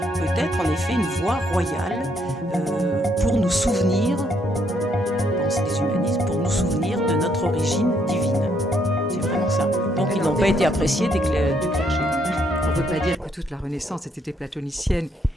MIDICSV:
0, 0, Header, 1, 5, 480
1, 0, Start_track
1, 0, Key_signature, 5, "minor"
1, 0, Tempo, 504202
1, 622, Time_signature, 4, 2, 24, 8
1, 12517, End_track
2, 0, Start_track
2, 0, Title_t, "Analog synth lead"
2, 0, Program_c, 0, 81
2, 2541, Note_on_c, 0, 73, 119
2, 3223, Note_off_c, 0, 73, 0
2, 3260, Note_on_c, 0, 73, 110
2, 3500, Note_on_c, 0, 71, 106
2, 3514, Note_off_c, 0, 73, 0
2, 4221, Note_on_c, 0, 70, 97
2, 4236, Note_off_c, 0, 71, 0
2, 4454, Note_off_c, 0, 70, 0
2, 4460, Note_on_c, 0, 71, 101
2, 4944, Note_on_c, 0, 73, 99
2, 4958, Note_off_c, 0, 71, 0
2, 6142, Note_off_c, 0, 73, 0
2, 6624, Note_on_c, 0, 70, 92
2, 7104, Note_on_c, 0, 71, 90
2, 7118, Note_off_c, 0, 70, 0
2, 7348, Note_on_c, 0, 73, 100
2, 7362, Note_off_c, 0, 71, 0
2, 8064, Note_on_c, 0, 71, 102
2, 8078, Note_off_c, 0, 73, 0
2, 8309, Note_on_c, 0, 75, 119
2, 8323, Note_off_c, 0, 71, 0
2, 8781, Note_off_c, 0, 75, 0
2, 8787, Note_on_c, 0, 73, 107
2, 9265, Note_on_c, 0, 71, 94
2, 9280, Note_off_c, 0, 73, 0
2, 9744, Note_on_c, 0, 70, 82
2, 9758, Note_off_c, 0, 71, 0
2, 10102, Note_off_c, 0, 70, 0
2, 10462, Note_on_c, 0, 73, 93
2, 10944, Note_on_c, 0, 75, 104
2, 10958, Note_off_c, 0, 73, 0
2, 11175, Note_off_c, 0, 75, 0
2, 11181, Note_on_c, 0, 77, 119
2, 11904, Note_on_c, 0, 75, 95
2, 11918, Note_off_c, 0, 77, 0
2, 12143, Note_off_c, 0, 75, 0
2, 12384, Note_on_c, 0, 73, 92
2, 12517, Note_off_c, 0, 73, 0
2, 12517, End_track
3, 0, Start_track
3, 0, Title_t, "Analog synth pad"
3, 0, Program_c, 1, 89
3, 0, Note_on_c, 1, 66, 75
3, 0, Note_on_c, 1, 73, 91
3, 0, Note_on_c, 1, 75, 77
3, 0, Note_on_c, 1, 80, 91
3, 0, Note_on_c, 1, 82, 92
3, 179, Note_off_c, 1, 75, 0
3, 2540, Note_on_c, 1, 56, 68
3, 2756, Note_on_c, 1, 59, 82
3, 2757, Note_on_c, 1, 68, 77
3, 3235, Note_off_c, 1, 82, 0
3, 3252, Note_on_c, 1, 75, 82
3, 3379, Note_off_c, 1, 66, 0
3, 4265, Note_off_c, 1, 80, 0
3, 4302, Note_off_c, 1, 73, 0
3, 10219, Note_on_c, 1, 63, 96
3, 10221, Note_off_c, 1, 56, 0
3, 10221, Note_off_c, 1, 59, 0
3, 11268, Note_on_c, 1, 82, 96
3, 11758, Note_off_c, 1, 68, 0
3, 12517, Note_off_c, 1, 63, 0
3, 12517, Note_off_c, 1, 75, 0
3, 12517, Note_off_c, 1, 82, 0
3, 12517, End_track
4, 0, Start_track
4, 0, Title_t, "Analog synth bass"
4, 0, Program_c, 2, 38
4, 16, Note_on_c, 2, 42, 81
4, 92, Note_off_c, 2, 42, 0
4, 140, Note_on_c, 2, 42, 82
4, 251, Note_off_c, 2, 42, 0
4, 258, Note_on_c, 2, 42, 96
4, 370, Note_off_c, 2, 42, 0
4, 376, Note_on_c, 2, 53, 75
4, 452, Note_off_c, 2, 53, 0
4, 496, Note_on_c, 2, 42, 75
4, 543, Note_off_c, 2, 42, 0
4, 619, Note_on_c, 2, 42, 84
4, 694, Note_off_c, 2, 42, 0
4, 740, Note_on_c, 2, 42, 81
4, 851, Note_off_c, 2, 42, 0
4, 860, Note_on_c, 2, 42, 100
4, 971, Note_off_c, 2, 42, 0
4, 979, Note_on_c, 2, 53, 77
4, 1054, Note_off_c, 2, 53, 0
4, 1098, Note_on_c, 2, 42, 83
4, 1144, Note_off_c, 2, 42, 0
4, 1217, Note_on_c, 2, 42, 74
4, 1293, Note_off_c, 2, 42, 0
4, 1338, Note_on_c, 2, 42, 74
4, 1450, Note_off_c, 2, 42, 0
4, 1457, Note_on_c, 2, 42, 103
4, 1569, Note_off_c, 2, 42, 0
4, 1581, Note_on_c, 2, 53, 77
4, 1655, Note_off_c, 2, 53, 0
4, 1697, Note_on_c, 2, 42, 74
4, 1743, Note_off_c, 2, 42, 0
4, 1818, Note_on_c, 2, 46, 94
4, 1864, Note_off_c, 2, 46, 0
4, 1937, Note_on_c, 2, 49, 79
4, 2012, Note_off_c, 2, 49, 0
4, 2057, Note_on_c, 2, 54, 96
4, 2169, Note_off_c, 2, 54, 0
4, 2175, Note_on_c, 2, 49, 80
4, 2222, Note_off_c, 2, 49, 0
4, 2298, Note_on_c, 2, 53, 75
4, 2373, Note_off_c, 2, 53, 0
4, 2419, Note_on_c, 2, 54, 74
4, 2464, Note_off_c, 2, 54, 0
4, 2540, Note_on_c, 2, 44, 100
4, 2651, Note_off_c, 2, 44, 0
4, 2660, Note_on_c, 2, 54, 79
4, 2734, Note_off_c, 2, 54, 0
4, 2780, Note_on_c, 2, 44, 74
4, 2824, Note_off_c, 2, 44, 0
4, 2897, Note_on_c, 2, 44, 75
4, 2972, Note_off_c, 2, 44, 0
4, 3018, Note_on_c, 2, 44, 83
4, 3130, Note_off_c, 2, 44, 0
4, 3138, Note_on_c, 2, 44, 97
4, 3250, Note_off_c, 2, 44, 0
4, 3259, Note_on_c, 2, 54, 74
4, 3333, Note_off_c, 2, 54, 0
4, 3379, Note_on_c, 2, 44, 75
4, 3424, Note_off_c, 2, 44, 0
4, 3501, Note_on_c, 2, 44, 78
4, 3575, Note_off_c, 2, 44, 0
4, 3621, Note_on_c, 2, 44, 73
4, 3731, Note_off_c, 2, 44, 0
4, 3743, Note_on_c, 2, 44, 94
4, 3852, Note_off_c, 2, 44, 0
4, 3861, Note_on_c, 2, 54, 82
4, 3934, Note_off_c, 2, 54, 0
4, 3980, Note_on_c, 2, 44, 81
4, 4025, Note_off_c, 2, 44, 0
4, 4101, Note_on_c, 2, 44, 75
4, 4174, Note_off_c, 2, 44, 0
4, 4222, Note_on_c, 2, 44, 77
4, 4332, Note_off_c, 2, 44, 0
4, 4340, Note_on_c, 2, 44, 101
4, 4451, Note_off_c, 2, 44, 0
4, 4461, Note_on_c, 2, 54, 86
4, 4534, Note_off_c, 2, 54, 0
4, 4579, Note_on_c, 2, 44, 80
4, 4624, Note_off_c, 2, 44, 0
4, 4699, Note_on_c, 2, 44, 78
4, 4774, Note_off_c, 2, 44, 0
4, 4818, Note_on_c, 2, 44, 80
4, 4930, Note_off_c, 2, 44, 0
4, 4940, Note_on_c, 2, 44, 103
4, 5051, Note_off_c, 2, 44, 0
4, 5060, Note_on_c, 2, 54, 77
4, 5134, Note_off_c, 2, 54, 0
4, 5181, Note_on_c, 2, 44, 76
4, 5225, Note_off_c, 2, 44, 0
4, 5299, Note_on_c, 2, 44, 75
4, 5374, Note_off_c, 2, 44, 0
4, 5420, Note_on_c, 2, 44, 76
4, 5531, Note_off_c, 2, 44, 0
4, 5540, Note_on_c, 2, 44, 97
4, 5651, Note_off_c, 2, 44, 0
4, 5660, Note_on_c, 2, 54, 74
4, 5734, Note_off_c, 2, 54, 0
4, 5780, Note_on_c, 2, 44, 78
4, 5825, Note_off_c, 2, 44, 0
4, 5900, Note_on_c, 2, 44, 85
4, 5974, Note_off_c, 2, 44, 0
4, 6020, Note_on_c, 2, 44, 79
4, 6131, Note_off_c, 2, 44, 0
4, 6141, Note_on_c, 2, 44, 103
4, 6251, Note_off_c, 2, 44, 0
4, 6260, Note_on_c, 2, 54, 76
4, 6334, Note_off_c, 2, 54, 0
4, 6380, Note_on_c, 2, 44, 84
4, 6425, Note_off_c, 2, 44, 0
4, 6499, Note_on_c, 2, 44, 77
4, 6573, Note_off_c, 2, 44, 0
4, 6619, Note_on_c, 2, 44, 77
4, 6730, Note_off_c, 2, 44, 0
4, 6738, Note_on_c, 2, 44, 100
4, 6850, Note_off_c, 2, 44, 0
4, 6858, Note_on_c, 2, 54, 85
4, 6933, Note_off_c, 2, 54, 0
4, 6978, Note_on_c, 2, 44, 77
4, 7024, Note_off_c, 2, 44, 0
4, 7097, Note_on_c, 2, 44, 72
4, 7172, Note_off_c, 2, 44, 0
4, 7217, Note_on_c, 2, 44, 78
4, 7329, Note_off_c, 2, 44, 0
4, 7339, Note_on_c, 2, 44, 102
4, 7450, Note_off_c, 2, 44, 0
4, 7458, Note_on_c, 2, 54, 73
4, 7533, Note_off_c, 2, 54, 0
4, 7578, Note_on_c, 2, 44, 71
4, 7624, Note_off_c, 2, 44, 0
4, 7699, Note_on_c, 2, 44, 76
4, 7774, Note_off_c, 2, 44, 0
4, 7819, Note_on_c, 2, 44, 85
4, 7930, Note_off_c, 2, 44, 0
4, 7938, Note_on_c, 2, 44, 103
4, 8050, Note_off_c, 2, 44, 0
4, 8061, Note_on_c, 2, 54, 78
4, 8134, Note_off_c, 2, 54, 0
4, 8178, Note_on_c, 2, 44, 75
4, 8224, Note_off_c, 2, 44, 0
4, 8298, Note_on_c, 2, 44, 87
4, 8373, Note_off_c, 2, 44, 0
4, 8423, Note_on_c, 2, 44, 81
4, 8532, Note_off_c, 2, 44, 0
4, 8540, Note_on_c, 2, 44, 102
4, 8651, Note_off_c, 2, 44, 0
4, 8660, Note_on_c, 2, 54, 79
4, 8734, Note_off_c, 2, 54, 0
4, 8780, Note_on_c, 2, 44, 88
4, 8825, Note_off_c, 2, 44, 0
4, 8902, Note_on_c, 2, 44, 78
4, 8975, Note_off_c, 2, 44, 0
4, 9021, Note_on_c, 2, 44, 76
4, 9131, Note_off_c, 2, 44, 0
4, 9139, Note_on_c, 2, 44, 102
4, 9250, Note_off_c, 2, 44, 0
4, 9262, Note_on_c, 2, 54, 79
4, 9335, Note_off_c, 2, 54, 0
4, 9380, Note_on_c, 2, 44, 73
4, 9425, Note_off_c, 2, 44, 0
4, 9501, Note_on_c, 2, 49, 73
4, 9611, Note_off_c, 2, 49, 0
4, 9621, Note_on_c, 2, 56, 79
4, 9695, Note_off_c, 2, 56, 0
4, 9739, Note_on_c, 2, 44, 83
4, 9813, Note_off_c, 2, 44, 0
4, 9860, Note_on_c, 2, 47, 74
4, 9934, Note_off_c, 2, 47, 0
4, 9980, Note_on_c, 2, 56, 77
4, 10091, Note_off_c, 2, 56, 0
4, 10100, Note_on_c, 2, 63, 98
4, 10174, Note_off_c, 2, 63, 0
4, 10220, Note_on_c, 2, 39, 101
4, 10331, Note_off_c, 2, 39, 0
4, 10339, Note_on_c, 2, 49, 80
4, 10414, Note_off_c, 2, 49, 0
4, 10460, Note_on_c, 2, 54, 75
4, 10534, Note_off_c, 2, 54, 0
4, 10580, Note_on_c, 2, 39, 78
4, 10654, Note_off_c, 2, 39, 0
4, 10699, Note_on_c, 2, 39, 84
4, 10810, Note_off_c, 2, 39, 0
4, 10819, Note_on_c, 2, 39, 105
4, 10930, Note_off_c, 2, 39, 0
4, 10939, Note_on_c, 2, 49, 72
4, 11014, Note_off_c, 2, 49, 0
4, 11057, Note_on_c, 2, 54, 74
4, 11132, Note_off_c, 2, 54, 0
4, 11177, Note_on_c, 2, 39, 83
4, 11253, Note_off_c, 2, 39, 0
4, 11298, Note_on_c, 2, 39, 75
4, 11410, Note_off_c, 2, 39, 0
4, 11418, Note_on_c, 2, 39, 90
4, 11530, Note_off_c, 2, 39, 0
4, 11540, Note_on_c, 2, 49, 81
4, 11614, Note_off_c, 2, 49, 0
4, 11661, Note_on_c, 2, 54, 81
4, 11735, Note_off_c, 2, 54, 0
4, 11781, Note_on_c, 2, 39, 79
4, 11855, Note_off_c, 2, 39, 0
4, 11902, Note_on_c, 2, 39, 81
4, 12012, Note_off_c, 2, 39, 0
4, 12023, Note_on_c, 2, 39, 98
4, 12132, Note_off_c, 2, 39, 0
4, 12142, Note_on_c, 2, 49, 87
4, 12215, Note_off_c, 2, 49, 0
4, 12261, Note_on_c, 2, 54, 79
4, 12335, Note_off_c, 2, 54, 0
4, 12382, Note_on_c, 2, 39, 72
4, 12455, Note_off_c, 2, 39, 0
4, 12517, End_track
5, 0, Start_track
5, 0, Title_t, "Drums"
5, 22, Note_on_c, 9, 77, 73
5, 22, Note_on_c, 9, 82, 49
5, 117, Note_off_c, 9, 77, 0
5, 117, Note_off_c, 9, 82, 0
5, 140, Note_on_c, 9, 82, 60
5, 235, Note_off_c, 9, 82, 0
5, 260, Note_on_c, 9, 77, 42
5, 260, Note_on_c, 9, 82, 35
5, 355, Note_off_c, 9, 77, 0
5, 355, Note_off_c, 9, 82, 0
5, 499, Note_on_c, 9, 82, 50
5, 594, Note_off_c, 9, 82, 0
5, 618, Note_on_c, 9, 77, 77
5, 618, Note_on_c, 9, 82, 59
5, 713, Note_off_c, 9, 77, 0
5, 713, Note_off_c, 9, 82, 0
5, 739, Note_on_c, 9, 82, 33
5, 834, Note_off_c, 9, 82, 0
5, 859, Note_on_c, 9, 77, 45
5, 955, Note_off_c, 9, 77, 0
5, 979, Note_on_c, 9, 82, 49
5, 1074, Note_off_c, 9, 82, 0
5, 1099, Note_on_c, 9, 82, 63
5, 1194, Note_off_c, 9, 82, 0
5, 1218, Note_on_c, 9, 77, 76
5, 1218, Note_on_c, 9, 82, 37
5, 1314, Note_off_c, 9, 77, 0
5, 1314, Note_off_c, 9, 82, 0
5, 1460, Note_on_c, 9, 77, 48
5, 1460, Note_on_c, 9, 82, 52
5, 1555, Note_off_c, 9, 77, 0
5, 1555, Note_off_c, 9, 82, 0
5, 1580, Note_on_c, 9, 82, 62
5, 1675, Note_off_c, 9, 82, 0
5, 1700, Note_on_c, 9, 82, 34
5, 1795, Note_off_c, 9, 82, 0
5, 1818, Note_on_c, 9, 77, 78
5, 1914, Note_off_c, 9, 77, 0
5, 1940, Note_on_c, 9, 82, 50
5, 2035, Note_off_c, 9, 82, 0
5, 2059, Note_on_c, 9, 77, 44
5, 2059, Note_on_c, 9, 82, 60
5, 2154, Note_off_c, 9, 77, 0
5, 2154, Note_off_c, 9, 82, 0
5, 2180, Note_on_c, 9, 82, 34
5, 2275, Note_off_c, 9, 82, 0
5, 2418, Note_on_c, 9, 77, 81
5, 2418, Note_on_c, 9, 82, 51
5, 2514, Note_off_c, 9, 77, 0
5, 2514, Note_off_c, 9, 82, 0
5, 2538, Note_on_c, 9, 77, 44
5, 2538, Note_on_c, 9, 82, 62
5, 2633, Note_off_c, 9, 77, 0
5, 2633, Note_off_c, 9, 82, 0
5, 2659, Note_on_c, 9, 82, 36
5, 2755, Note_off_c, 9, 82, 0
5, 2898, Note_on_c, 9, 77, 84
5, 2898, Note_on_c, 9, 82, 54
5, 2993, Note_off_c, 9, 77, 0
5, 2993, Note_off_c, 9, 82, 0
5, 3020, Note_on_c, 9, 82, 67
5, 3115, Note_off_c, 9, 82, 0
5, 3140, Note_on_c, 9, 77, 47
5, 3235, Note_off_c, 9, 77, 0
5, 3379, Note_on_c, 9, 82, 55
5, 3474, Note_off_c, 9, 82, 0
5, 3499, Note_on_c, 9, 77, 79
5, 3499, Note_on_c, 9, 82, 66
5, 3594, Note_off_c, 9, 77, 0
5, 3594, Note_off_c, 9, 82, 0
5, 3740, Note_on_c, 9, 77, 47
5, 3835, Note_off_c, 9, 77, 0
5, 3858, Note_on_c, 9, 82, 53
5, 3953, Note_off_c, 9, 82, 0
5, 3978, Note_on_c, 9, 82, 62
5, 4073, Note_off_c, 9, 82, 0
5, 4098, Note_on_c, 9, 77, 84
5, 4098, Note_on_c, 9, 82, 35
5, 4193, Note_off_c, 9, 77, 0
5, 4193, Note_off_c, 9, 82, 0
5, 4337, Note_on_c, 9, 77, 45
5, 4337, Note_on_c, 9, 82, 51
5, 4432, Note_off_c, 9, 77, 0
5, 4432, Note_off_c, 9, 82, 0
5, 4458, Note_on_c, 9, 82, 68
5, 4553, Note_off_c, 9, 82, 0
5, 4577, Note_on_c, 9, 82, 37
5, 4672, Note_off_c, 9, 82, 0
5, 4698, Note_on_c, 9, 77, 82
5, 4793, Note_off_c, 9, 77, 0
5, 4819, Note_on_c, 9, 82, 56
5, 4914, Note_off_c, 9, 82, 0
5, 4940, Note_on_c, 9, 77, 44
5, 4940, Note_on_c, 9, 82, 68
5, 5035, Note_off_c, 9, 77, 0
5, 5035, Note_off_c, 9, 82, 0
5, 5300, Note_on_c, 9, 77, 81
5, 5300, Note_on_c, 9, 82, 55
5, 5395, Note_off_c, 9, 77, 0
5, 5395, Note_off_c, 9, 82, 0
5, 5420, Note_on_c, 9, 82, 65
5, 5515, Note_off_c, 9, 82, 0
5, 5540, Note_on_c, 9, 77, 44
5, 5635, Note_off_c, 9, 77, 0
5, 5778, Note_on_c, 9, 82, 55
5, 5874, Note_off_c, 9, 82, 0
5, 5900, Note_on_c, 9, 77, 81
5, 5900, Note_on_c, 9, 82, 66
5, 5996, Note_off_c, 9, 77, 0
5, 5996, Note_off_c, 9, 82, 0
5, 6019, Note_on_c, 9, 82, 36
5, 6114, Note_off_c, 9, 82, 0
5, 6139, Note_on_c, 9, 77, 47
5, 6234, Note_off_c, 9, 77, 0
5, 6260, Note_on_c, 9, 82, 54
5, 6355, Note_off_c, 9, 82, 0
5, 6382, Note_on_c, 9, 82, 65
5, 6477, Note_off_c, 9, 82, 0
5, 6501, Note_on_c, 9, 77, 77
5, 6501, Note_on_c, 9, 82, 37
5, 6596, Note_off_c, 9, 77, 0
5, 6596, Note_off_c, 9, 82, 0
5, 6741, Note_on_c, 9, 77, 46
5, 6741, Note_on_c, 9, 82, 56
5, 6836, Note_off_c, 9, 77, 0
5, 6836, Note_off_c, 9, 82, 0
5, 6861, Note_on_c, 9, 82, 71
5, 6956, Note_off_c, 9, 82, 0
5, 7103, Note_on_c, 9, 77, 85
5, 7198, Note_off_c, 9, 77, 0
5, 7223, Note_on_c, 9, 82, 57
5, 7318, Note_off_c, 9, 82, 0
5, 7343, Note_on_c, 9, 77, 44
5, 7343, Note_on_c, 9, 82, 70
5, 7439, Note_off_c, 9, 77, 0
5, 7439, Note_off_c, 9, 82, 0
5, 7704, Note_on_c, 9, 77, 80
5, 7704, Note_on_c, 9, 82, 52
5, 7799, Note_off_c, 9, 77, 0
5, 7799, Note_off_c, 9, 82, 0
5, 7823, Note_on_c, 9, 82, 65
5, 7918, Note_off_c, 9, 82, 0
5, 7944, Note_on_c, 9, 77, 44
5, 7944, Note_on_c, 9, 82, 37
5, 8039, Note_off_c, 9, 77, 0
5, 8039, Note_off_c, 9, 82, 0
5, 8183, Note_on_c, 9, 82, 54
5, 8278, Note_off_c, 9, 82, 0
5, 8303, Note_on_c, 9, 77, 74
5, 8303, Note_on_c, 9, 82, 66
5, 8398, Note_off_c, 9, 77, 0
5, 8398, Note_off_c, 9, 82, 0
5, 8423, Note_on_c, 9, 82, 36
5, 8518, Note_off_c, 9, 82, 0
5, 8542, Note_on_c, 9, 77, 43
5, 8637, Note_off_c, 9, 77, 0
5, 8662, Note_on_c, 9, 82, 56
5, 8757, Note_off_c, 9, 82, 0
5, 8780, Note_on_c, 9, 82, 69
5, 8875, Note_off_c, 9, 82, 0
5, 8901, Note_on_c, 9, 77, 76
5, 8996, Note_off_c, 9, 77, 0
5, 9140, Note_on_c, 9, 77, 43
5, 9140, Note_on_c, 9, 82, 55
5, 9236, Note_off_c, 9, 77, 0
5, 9236, Note_off_c, 9, 82, 0
5, 9260, Note_on_c, 9, 82, 68
5, 9355, Note_off_c, 9, 82, 0
5, 9499, Note_on_c, 9, 77, 78
5, 9595, Note_off_c, 9, 77, 0
5, 9621, Note_on_c, 9, 82, 56
5, 9716, Note_off_c, 9, 82, 0
5, 9740, Note_on_c, 9, 77, 44
5, 9740, Note_on_c, 9, 82, 67
5, 9835, Note_off_c, 9, 77, 0
5, 9835, Note_off_c, 9, 82, 0
5, 9861, Note_on_c, 9, 82, 38
5, 9956, Note_off_c, 9, 82, 0
5, 10099, Note_on_c, 9, 77, 73
5, 10099, Note_on_c, 9, 82, 53
5, 10194, Note_off_c, 9, 77, 0
5, 10194, Note_off_c, 9, 82, 0
5, 10220, Note_on_c, 9, 77, 41
5, 10220, Note_on_c, 9, 82, 65
5, 10315, Note_off_c, 9, 77, 0
5, 10315, Note_off_c, 9, 82, 0
5, 10339, Note_on_c, 9, 82, 36
5, 10434, Note_off_c, 9, 82, 0
5, 10579, Note_on_c, 9, 77, 75
5, 10579, Note_on_c, 9, 82, 55
5, 10674, Note_off_c, 9, 77, 0
5, 10674, Note_off_c, 9, 82, 0
5, 10700, Note_on_c, 9, 82, 66
5, 10795, Note_off_c, 9, 82, 0
5, 10818, Note_on_c, 9, 77, 43
5, 10914, Note_off_c, 9, 77, 0
5, 11059, Note_on_c, 9, 82, 55
5, 11154, Note_off_c, 9, 82, 0
5, 11180, Note_on_c, 9, 77, 74
5, 11180, Note_on_c, 9, 82, 67
5, 11275, Note_off_c, 9, 77, 0
5, 11275, Note_off_c, 9, 82, 0
5, 11419, Note_on_c, 9, 77, 43
5, 11514, Note_off_c, 9, 77, 0
5, 11540, Note_on_c, 9, 82, 56
5, 11636, Note_off_c, 9, 82, 0
5, 11661, Note_on_c, 9, 82, 65
5, 11756, Note_off_c, 9, 82, 0
5, 11780, Note_on_c, 9, 77, 75
5, 11780, Note_on_c, 9, 82, 37
5, 11875, Note_off_c, 9, 77, 0
5, 11875, Note_off_c, 9, 82, 0
5, 12020, Note_on_c, 9, 77, 45
5, 12020, Note_on_c, 9, 82, 53
5, 12115, Note_off_c, 9, 77, 0
5, 12115, Note_off_c, 9, 82, 0
5, 12140, Note_on_c, 9, 82, 62
5, 12235, Note_off_c, 9, 82, 0
5, 12260, Note_on_c, 9, 82, 35
5, 12356, Note_off_c, 9, 82, 0
5, 12381, Note_on_c, 9, 77, 77
5, 12476, Note_off_c, 9, 77, 0
5, 12517, End_track
0, 0, End_of_file